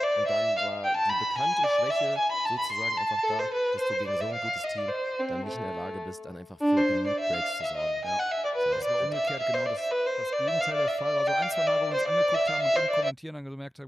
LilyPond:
\new Staff \with { instrumentName = "Violin" } { \time 3/4 \key d \dorian \tempo 4 = 110 d''8 e''8 f''8 g''16 a''16 b''8 gis''8 | d''8 e''8 gis''16 b''16 a''16 b''16 c'''8 a''8 | a'16 c''16 b'8 c''8 d''16 e''16 f''8 dis''16 d''16 | c''8 c'8 a4 r4 |
d'16 c''8 d''16 e''16 f''8 e''16 dis''8 gis''16 fis''16 | e''16 d''16 b'16 c''16 d''8 e''16 f''16 e''16 c''16 d''16 e''16 | b'16 c''8 d''16 e''16 f''16 d''16 e''16 d''8 g''16 f''16 | e''16 d''8 c''16 d''8 e''16 f''16 e''16 c''16 d''16 e''16 | }